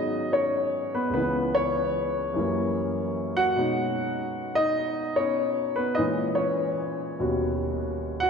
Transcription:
Already playing: G#2 D#3 F#3 G#3 B3 C#4 D#4 F#4 G#4 D#5
0.32 C#4 C#5
0.95 B3 B4
1.10 C#2 C#3
1.14 E3 B3 B4
1.21 B3
1.55 C#4 C#5
2.34 F#2 E3 G3
2.39 A#3
3.37 F#4 F#5
3.56 B2 G#3 C#4 D#4
4.55 D#4 D#5
5.16 B3 C#4 D#4 C#5
5.76 B3 B4
5.95 A#2 G#3 D#4 D#5
5.99 E3 C#4
6.35 C#4 C#5
7.20 D#2 B2 G3 C#4 F#4
8.20 F#4 F#5

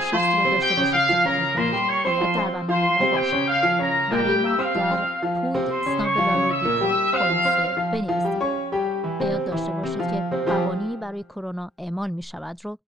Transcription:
0.12 F3 F4 C5 F5 C6
0.44 C3 C4 C5
0.61 G4 G5
0.77 C#3 C#4 C#5
0.93 F5
1.09 F3 F4 F5
1.24 C#3 C#4 A#4 C#5 A#5
1.56 A#2 A#3 A#4 C5 C6
1.72 G3 G4 G5
1.88 C#5 C#6
2.04 C4 C5 C6
2.20 F3 F4 F5
2.37 C4 C5 C6
2.68 F3 F4 C5 F5 C6
3.00 C3 C4 C5
3.16 G4 G5
3.32 C#3 C#4 C#5
3.47 F5
3.63 F3 F4 F5
3.79 C#3 C#4 A#4 C#5 A#5
4.11 A#2 A#3 G4 A#4 G5
4.27 G3 G4 G5
4.44 E5 E6
4.58 C4 C5 F5 C6
4.75 F3 F4 F5
4.91 C4 C5 C6
5.22 F3 F4 F5
5.54 C3 C4 C5
5.71 C5 C6
5.86 C#3 C#4 C#5
6.02 C#5 C#6
6.18 F3 F4 F5
6.33 C#3 C#4 C#5
6.49 E5 E6
6.65 A#2 A#3 A#4
6.80 G3 G4 G5
7.13 C4 C5 F5 C6
7.29 F3 F4 F5
7.45 C4 C5 C6
7.77 F3 F4 F5
8.08 F3 F4 F5
8.24 G3 G4 G5
8.40 C#4 C#5 C#6
8.72 G3 G4 G5
9.04 E3 E4 E5
9.20 C3 C4 C5
9.52 E3 E4 E5
9.83 C3 C4 C5
9.99 F3 F4 F5
10.31 C3 C4 C5
10.46 F3 C4 F4 G4 G#4 C5

